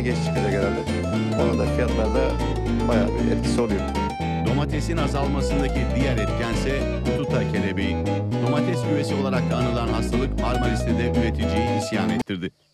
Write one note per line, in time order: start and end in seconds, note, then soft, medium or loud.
0.08 0.34 E2 loud
0.08 0.28 C#3 medium
0.08 0.28 E3 medium
0.08 0.28 A3 medium
0.08 0.28 C#4 medium
0.08 0.29 A4 medium
0.26 0.36 E5 medium
0.35 0.60 C#2 medium
0.35 0.46 C#3 medium
0.35 0.46 E3 medium
0.35 0.46 A3 medium
0.35 0.46 C#4 medium
0.35 0.46 A4 loud
0.35 0.51 G5 loud
0.52 0.62 E5 medium
0.60 0.74 D2 medium
0.60 0.79 D3 medium
0.60 0.79 A3 medium
0.60 0.79 C4 medium
0.60 0.80 F4 medium
0.60 0.80 A4 medium
0.60 0.76 F5 medium
0.75 0.81 D2 soft
0.75 0.88 A4 medium
0.86 1.11 F2 loud
0.86 0.97 D3 medium
0.86 0.97 A3 loud
0.86 0.97 C4 loud
0.86 0.97 F4 medium
0.86 0.98 A4 medium
0.86 1.02 C5 medium
1.03 1.13 E5 medium
1.12 1.37 A2 medium
1.12 1.31 D3 medium
1.12 1.31 A3 medium
1.12 1.31 C4 medium
1.12 1.31 F4 medium
1.12 1.31 A4 medium
1.12 1.28 F5 medium
1.32 1.40 E5 loud
1.38 1.62 E2 medium
1.38 1.48 D3 medium
1.38 1.49 A3 medium
1.38 1.49 C4 medium
1.38 1.49 F4 medium
1.38 1.49 A4 medium
1.38 1.53 D5 medium
1.53 1.67 C5 medium
1.63 1.87 D2 loud
1.63 1.82 D3 medium
1.63 1.82 F3 medium
1.63 1.82 C4 medium
1.63 1.82 D4 medium
1.63 1.83 A#4 medium
1.63 1.91 D5 loud
1.88 2.13 C2 medium
1.88 1.99 D3 medium
1.88 1.99 F3 loud
1.88 1.99 C4 loud
1.88 1.99 D4 loud
1.88 1.99 A#4 loud
1.88 2.04 C5 medium
2.05 2.17 A4 medium
2.14 2.40 A#1 loud
2.14 2.33 D3 medium
2.14 2.33 F3 medium
2.14 2.33 C4 medium
2.14 2.33 D4 medium
2.14 2.33 A#4 medium
2.14 2.29 A#4 medium
2.30 2.40 A4 loud
2.39 2.65 A1 medium
2.39 2.50 D3 medium
2.39 2.50 F3 medium
2.39 2.50 C4 loud
2.39 2.51 D4 loud
2.39 2.55 G4 medium
2.39 2.51 A#4 loud
2.56 2.66 F#4 medium
2.66 2.90 G1 loud
2.66 2.84 D3 medium
2.66 2.84 F3 medium
2.66 2.84 A#3 medium
2.66 2.84 D4 medium
2.66 2.82 F4 medium
2.66 2.85 G4 medium
2.80 2.91 A4 loud
2.90 3.16 A1 loud
2.90 3.02 D3 medium
2.90 3.02 F3 medium
2.90 3.02 A#3 loud
2.90 3.03 D4 loud
2.90 3.02 G4 loud
2.90 3.06 C5 loud
3.07 3.18 A#4 medium
3.16 3.42 A#1 medium
3.16 3.36 D3 medium
3.16 3.36 F3 medium
3.16 3.36 A#3 medium
3.16 3.36 D4 medium
3.16 3.36 G4 medium
3.16 3.44 A4 medium
3.43 3.57 C2 medium
3.43 3.54 D3 medium
3.43 3.54 F3 medium
3.43 3.54 A#3 medium
3.43 3.54 D4 loud
3.43 3.54 G4 loud
3.58 3.64 C2 soft
3.58 3.69 C5 loud
3.69 3.94 C#2 medium
3.69 3.87 E3 medium
3.69 3.87 G3 medium
3.69 3.87 C#4 medium
3.69 3.88 E4 medium
3.69 3.88 A4 medium
3.69 3.78 C#5 medium
3.79 3.86 E5 medium
3.88 3.94 G5 medium
3.95 4.08 D2 loud
3.95 4.05 E3 loud
3.95 4.05 G3 loud
3.95 4.06 C#4 loud
3.95 4.05 E4 loud
3.95 4.05 A4 medium
3.95 4.09 A#5 loud
4.09 4.15 D2 soft
4.09 4.44 G5 loud
4.19 4.45 E2 medium
4.19 4.39 E3 medium
4.19 4.39 G3 medium
4.19 4.39 C#4 medium
4.19 4.39 E4 medium
4.19 4.39 A4 medium
4.46 4.71 C#2 medium
4.46 4.56 E3 medium
4.46 4.57 G3 medium
4.46 4.57 C#4 loud
4.46 4.57 E4 loud
4.46 4.57 A4 loud
4.71 4.97 A1 medium
4.71 4.90 E3 medium
4.71 4.90 G3 medium
4.71 4.90 C4 medium
4.71 4.90 E4 medium
4.71 4.90 A4 medium
4.97 5.21 B1 medium
4.97 5.08 E3 medium
4.97 5.08 G3 medium
4.97 5.08 C4 medium
4.97 5.08 E4 loud
4.97 5.09 A4 medium
5.15 5.24 F#4 medium
5.21 5.47 C2 medium
5.21 5.41 E3 medium
5.21 5.41 G3 medium
5.21 5.42 C4 medium
5.21 5.42 E4 medium
5.21 5.39 G4 medium
5.21 5.42 A4 medium
5.40 5.50 B4 medium
5.48 5.74 A1 medium
5.48 5.60 E3 medium
5.48 5.60 G3 medium
5.48 5.60 C4 medium
5.48 5.60 E4 medium
5.48 5.60 A4 medium
5.48 5.58 E5 medium
5.59 5.67 G5 medium
5.69 5.76 F5 medium
5.75 5.99 C2 medium
5.75 5.93 C3 medium
5.75 5.93 E3 medium
5.75 5.93 G3 medium
5.75 5.93 C4 medium
5.75 5.93 E4 medium
5.75 5.93 A4 medium
5.75 5.90 E5 medium
5.90 6.00 D5 medium
5.99 6.24 B1 loud
5.99 6.10 C3 medium
5.99 6.11 E3 medium
5.99 6.10 G3 medium
5.99 6.11 C4 loud
5.99 6.11 E4 medium
5.99 6.11 A4 medium
5.99 6.15 C#5 medium
6.17 6.27 E5 loud
6.25 6.39 A1 medium
6.25 6.45 C3 medium
6.25 6.45 E3 medium
6.25 6.45 G3 medium
6.25 6.45 C4 medium
6.25 6.45 E4 medium
6.25 6.45 A4 medium
6.30 6.42 D5 medium
6.41 6.46 A1 soft
6.41 6.53 C5 medium
6.51 6.76 G1 medium
6.51 6.62 C3 medium
6.51 6.62 E3 medium
6.51 6.63 G3 medium
6.51 6.63 C4 medium
6.51 6.63 E4 medium
6.51 6.63 A4 medium
6.56 6.68 C#5 medium
6.69 6.79 D5 medium
6.77 7.03 B1 loud
6.77 6.96 B2 medium
6.77 6.96 F#3 medium
6.77 6.97 A3 medium
6.77 6.97 D#4 medium
6.77 6.97 F#4 medium
6.77 6.95 D#5 medium
6.95 7.05 C#5 medium
7.03 7.17 C#2 loud
7.03 7.15 B2 medium
7.03 7.15 F#3 loud
7.03 7.15 A3 loud
7.03 7.15 D#4 loud
7.03 7.15 F#4 loud
7.07 7.20 B4 medium
7.18 7.24 C#2 soft
7.23 7.33 A#4 medium
7.28 7.53 D#2 medium
7.28 7.48 B2 medium
7.28 7.48 F#3 medium
7.28 7.48 A3 medium
7.28 7.48 D#4 medium
7.28 7.48 F#4 medium
7.33 7.83 A4 medium
7.55 7.79 F#2 medium
7.55 7.65 B2 medium
7.55 7.66 F#3 medium
7.55 7.66 A3 medium
7.55 7.66 D#4 medium
7.55 7.66 F#4 loud
7.79 8.04 E2 medium
7.79 7.99 E3 medium
7.79 8.00 B3 medium
7.79 8.00 D4 medium
7.79 8.00 G#4 medium
8.04 8.30 G#2 loud
8.04 8.16 E3 medium
8.04 8.17 B3 loud
8.04 8.17 D4 medium
8.04 8.17 G#4 medium
8.31 8.56 B2 loud
8.31 8.50 E3 medium
8.31 8.50 B3 medium
8.31 8.50 D4 medium
8.31 8.51 G#4 medium
8.31 8.46 B4 medium
8.46 8.70 D5 medium
8.56 8.82 B2 medium
8.56 8.68 E3 medium
8.56 8.68 B3 medium
8.56 8.68 D4 medium
8.56 8.68 G#4 medium
8.73 8.84 B4 medium
8.83 9.08 A2 medium
8.83 9.02 E3 medium
8.83 9.02 G3 medium
8.83 9.02 C4 medium
8.83 9.02 E4 medium
8.83 9.02 A4 medium
9.09 9.34 G2 medium
9.09 9.19 E3 medium
9.09 9.20 G3 medium
9.09 9.20 C4 medium
9.09 9.20 E4 loud
9.09 9.20 A4 medium
9.34 9.59 E2 loud
9.34 9.53 E3 medium
9.34 9.53 G3 medium
9.34 9.53 C4 medium
9.34 9.53 E4 medium
9.34 9.53 A4 medium
9.34 9.50 C5 medium
9.51 9.74 E5 loud
9.60 9.85 C2 medium
9.60 9.71 E3 medium
9.60 9.71 G3 medium
9.60 9.71 C4 medium
9.60 9.71 E4 loud
9.60 9.71 A4 loud
9.77 9.87 C5 medium
9.85 10.11 B1 loud
9.85 10.05 B2 medium
9.85 10.05 F#3 medium
9.85 10.05 A3 medium
9.85 10.05 D#4 medium
9.85 10.05 F#4 medium
10.12 10.36 G#1 loud
10.12 10.22 B2 medium
10.12 10.23 F#3 medium
10.12 10.23 A3 medium
10.12 10.23 D#4 loud
10.12 10.23 F#4 loud
10.37 10.62 A1 medium
10.37 10.56 B2 medium
10.37 10.56 F#3 medium
10.37 10.56 A3 medium
10.37 10.57 D#4 medium
10.37 10.57 F#4 medium
10.37 10.52 D#5 medium
10.54 10.77 F#5 loud
10.63 10.88 B1 medium
10.63 10.74 B2 medium
10.63 10.74 F#3 medium
10.63 10.74 A3 loud
10.63 10.74 D#4 loud
10.63 10.74 F#4 loud
10.80 10.90 D#5 loud
10.89 11.14 E2 medium
10.89 11.07 E3 medium
10.89 11.07 B3 medium
10.89 11.08 D4 medium
10.89 11.08 G#4 medium
11.14 11.40 D2 loud
11.14 11.25 E3 medium
11.14 11.25 B3 loud
11.14 11.25 D4 loud
11.14 11.26 G#4 loud
11.40 11.65 E2 medium
11.40 11.59 E3 medium
11.40 11.59 B3 medium
11.40 11.59 D4 medium
11.40 11.59 G#4 medium
11.40 11.56 E5 medium
11.56 11.80 G#5 loud
11.67 11.80 G#2 medium
11.67 11.77 E3 medium
11.67 11.77 B3 medium
11.67 11.77 D4 loud
11.67 11.77 G#4 medium
11.82 11.87 G#2 soft
11.82 11.88 E5 loud
11.93 12.17 A2 loud
11.93 12.11 E3 medium
11.93 12.11 G3 medium
11.93 12.11 C4 medium
11.93 12.11 E4 medium
11.93 12.12 A4 medium
12.09 12.19 G4 medium
12.17 12.21 B2 loud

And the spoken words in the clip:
geç çıkacak herhalde. Onun da fiyatlarda bayağı bir etkisi oluyor. Domatesin azalmasındaki diğer etkense tuta kelebeği. Domates güvesi olarak da anılan hastalık Marmaris'te de üreticiyi isyan ettirdi.